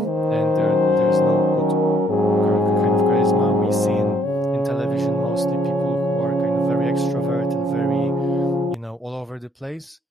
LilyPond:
<<
  \new Staff \with { instrumentName = "French horn" } { \time 4/4 \key des \major \tempo 4 = 54 c''4. bes'8 aes'4. c''8 | des''2. f'4 | }
  \new Staff \with { instrumentName = "French horn" } { \time 4/4 \key des \major r8 des'4 des'8 c'8 c'4 c'8 | r8 des'4 des'4 des'4 des'8 | }
  \new Staff \with { instrumentName = "French horn" } { \clef bass \time 4/4 \key des \major r8 ges4 ges8 ges8 ges4 ges8 | r8 f4 f4 f4 f8 | }
  \new Staff \with { instrumentName = "French horn" } { \clef bass \time 4/4 \key des \major ees4 ees4 aes,4 aes,4 | des4 des4 des4 des4 | }
>>